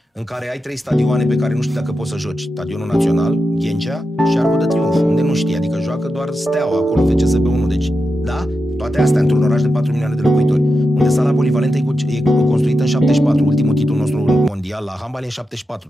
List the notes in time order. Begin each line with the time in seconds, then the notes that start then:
0.90 D3 A3 B3 F#4
2.92 E3 A3 C#4 G4
4.18 E3 A3 C#4 G4 A5
4.44 E4 A4 E5
4.70 G4 C#5
4.94 E3 A3 D4 A4
6.46 A4 D5
6.71 E4 A4
6.95 C#2 E3 A#3 C#4 F#4
8.98 D3 A3 B3 F#4
10.24 D3 A3 B3 F#4
10.99 D3 A3 B3 F#4
12.26 D3 A3 B3 F#4
13.01 D3 A3 B3 C#4
13.09 D4
14.28 D3 A3 B3 F#4